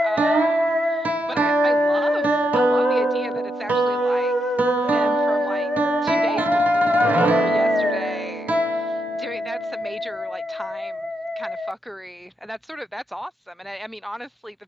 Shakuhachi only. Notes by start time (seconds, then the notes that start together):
Already playing: E5
0.21 E5
1.40 D5
2.56 B4
3.72 B4
4.87 D5
6.06 E5
6.29 A5
6.38 E5
6.50 F5
7.29 E5
7.76 D#5
7.87 D5
8.50 E5